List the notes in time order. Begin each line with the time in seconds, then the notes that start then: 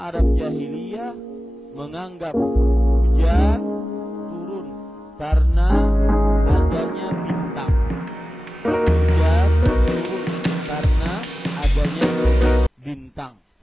0.15 A#1 A#3 C#4
0.21 F4 G#4
2.34 A#3 C#4
2.39 F4 G#4
2.55 A#1
3.31 C#2 G#3 C#4
3.37 D#4 G#4
5.31 B1
5.52 G#1
5.70 G#3 C#4 D#4
5.74 G#4
6.09 G#3 C#4 D#4
6.13 G#4
6.46 D#2 A#3 D#4, kick, ride
6.51 F#4 A#4
6.72 snare
6.89 ride
7.11 snare
7.29 snare, ride
7.68 kick, ride
7.90 snare
8.07 ride
8.47 ride
8.65 A#3 D#4
8.71 F#4 A#4
8.86 D#2, snare, ride
9.09 snare
9.26 ride
9.62 B1 B3 D#4, kick, ride
9.68 F#4 A#4
9.88 snare
10.05 ride
10.27 snare
10.44 snare, ride
10.65 ride
10.83 kick, ride
11.06 snare
11.23 ride
11.45 snare
11.62 F#1, open hi-hat
11.85 snare
12.01 B3 D#4 F#4 A#4, snare, ride
12.24 B1
12.41 B3 D#4 F#4, ride
12.45 A#4